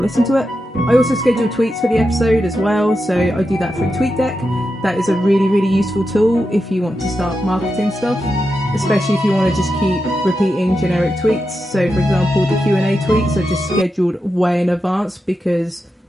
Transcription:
Already playing: harp E3 C#4
0.15 viola section A#3, violin section F#4 C#5, harp A#4, flute section A#5
0.46 harp F#4, flute section B5
0.75 double bass section E1, cello section E2, harp E3, flute section C#6
1.05 harp C#4
1.21 flute section B5
1.35 viola section A#3, violin section F#4 C#5, harp A#4, flute section A#5
1.66 harp F#4, flute section F#5
1.95 double bass section D#2, cello section D#2, harp D#3, flute section G#5
2.26 harp D#4, flute section F#5
2.55 viola section B3, violin section D#4 D#5, harp B4, flute section E5
2.87 harp F#4, flute section F#5
3.16 double bass section E1, cello section E2, harp E3, viola section E4, violin section G4 C5, flute section G5
3.47 harp E4 G4, flute section G5
3.77 double bass section F#1, cello section F#2, harp F#2, viola section E4, violin section G4 A#4, flute section F#5
4.09 harp E4 G4, flute section A#5
4.41 double bass section B1, cello section B2, harp B2, flute section B5
4.75 harp B3
5.05 viola section D#4, harp F#4, violin section F#4 B4
5.40 harp D#4
5.72 double bass section F#1, cello section F#2, harp F#3
6.04 harp B3
6.36 viola section D#4, harp F#4, violin section F#4 B4
6.68 harp D#4
6.82 harp B2
6.86 harp B3
6.91 harp D#4
6.95 harp F#4
6.99 double bass section B1, cello section B2, violin section B4 F#5, flute section F#5, triangle
7.30 flute section G#5, violin section G#5
7.60 viola section F#3 D#4, violin section D#5 F#5, flute section F#5
7.90 flute section G#5, violin section G#5
8.05 harp C#3
8.09 harp A#3
8.14 harp E4
8.18 harp F#4, flute section A#5
8.22 double bass section C#2, cello section C#2, violin section F#5 A#5
8.51 flute section B5, violin section B5
8.82 viola section F#3 E4, violin section E5 C#6, flute section C#6
9.14 flute section B5, violin section B5
9.28 harp D#3
9.32 harp B3
9.37 harp D#4
9.41 double bass section D#2, harp F#4, violin section D#5
9.46 cello section D#2
9.75 flute section A#5, violin section A#5
10.06 viola section B3 D#4, violin section B4 B5, flute section B5
10.36 flute section G#5, violin section G#5
10.66 double bass section D#2, cello section D#2, violin section B4 F#5, flute section F#5
11.28 viola section B3 D#4, violin section D#5
11.59 violin section B4
11.72 harp C#3
11.76 harp G#3
11.81 harp E4
11.88 double bass section C#2, cello section C#2, violin section E5 G#5, flute section G#5
12.19 flute section A#5, violin section A#5
12.49 viola section G#3 E4, flute section G#5, violin section G#5
12.80 violin section A#5, flute section A#5
12.92 harp D#3
12.97 harp G#3
13.02 harp F#4 G#4
13.09 cello section D#2, double bass section D#2, violin section D#5 C6, flute section C6
13.40 violin section C#6, flute section C#6
13.69 viola section G#3 F#4, violin section C5 D#6, flute section D#6

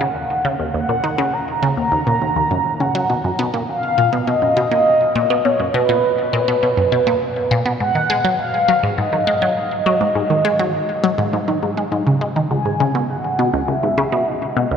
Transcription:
Already playing: soft synth lead F#5
0.01 synth arpeggio sound C#3
0.45 synth arpeggio sound C#3, soft synth lead F5
0.59 synth arpeggio sound D#2
0.74 synth arpeggio sound D#2, soft synth lead F#5
0.89 synth arpeggio sound A#2
1.04 synth arpeggio sound D#3
1.18 synth arpeggio sound C#3
1.33 soft synth lead A#5
1.63 synth arpeggio sound C#3
1.77 synth arpeggio sound D#2
1.92 synth arpeggio sound D#2
2.07 synth arpeggio sound A#2
2.22 synth arpeggio sound D#2
2.36 synth arpeggio sound D#2
2.51 synth arpeggio sound F#2
2.80 synth arpeggio sound C#3, soft synth lead F#5
2.95 synth arpeggio sound F#3
3.10 synth arpeggio sound B2
3.24 synth arpeggio sound F#2
3.39 synth arpeggio sound B2
3.54 synth arpeggio sound A#2
3.68 soft synth lead F5
3.98 synth arpeggio sound A#2
4.13 synth arpeggio sound B2
4.27 synth arpeggio sound B2, soft synth lead D#5
4.42 synth arpeggio sound F#2
4.57 synth arpeggio sound B2
4.71 synth arpeggio sound A#2
5.15 synth arpeggio sound A#2
5.30 synth arpeggio sound B2
5.45 synth arpeggio sound B2, soft synth lead C#5
5.59 synth arpeggio sound F#2
5.74 synth arpeggio sound B2, soft synth lead B4
5.89 synth arpeggio sound A#2
6.33 synth arpeggio sound A#2
6.48 synth arpeggio sound B2
6.63 synth arpeggio sound B2
6.77 synth arpeggio sound F#2
6.92 synth arpeggio sound B2
7.07 synth arpeggio sound A#2
7.51 synth arpeggio sound A#2
7.66 synth arpeggio sound B2
7.80 synth arpeggio sound G#2, soft synth lead F#5
7.95 synth arpeggio sound D#3
8.10 synth arpeggio sound G#3
8.24 synth arpeggio sound F#3
8.39 soft synth lead F5
8.68 synth arpeggio sound F#3
8.83 synth arpeggio sound G#2
8.98 synth arpeggio sound G#2, soft synth lead D#5
9.13 synth arpeggio sound D#3
9.27 synth arpeggio sound G#3
9.42 synth arpeggio sound F#3
9.86 synth arpeggio sound F#3
10.01 synth arpeggio sound G#2
10.15 synth arpeggio sound G#2
10.30 synth arpeggio sound D#3
10.45 synth arpeggio sound G#3
10.59 synth arpeggio sound F#3
11.04 synth arpeggio sound F#3
11.18 synth arpeggio sound G#2
11.33 synth arpeggio sound G#2
11.48 synth arpeggio sound D#3
11.63 synth arpeggio sound G#2
11.77 synth arpeggio sound G#3
11.92 synth arpeggio sound G#2
12.07 synth arpeggio sound C#3
12.21 synth arpeggio sound G#3
12.36 synth arpeggio sound D#3
12.51 synth arpeggio sound C#2, soft synth lead G#5
12.65 synth arpeggio sound G#2
12.80 synth arpeggio sound C#3
12.95 synth arpeggio sound B2
13.10 soft synth lead F#5
13.39 synth arpeggio sound B2
13.54 synth arpeggio sound C#2
13.68 synth arpeggio sound C#2, soft synth lead E5
13.83 synth arpeggio sound G#2
13.98 synth arpeggio sound C#3
14.12 synth arpeggio sound B2
14.27 soft synth lead D#5
14.57 synth arpeggio sound B2
14.71 synth arpeggio sound C#2

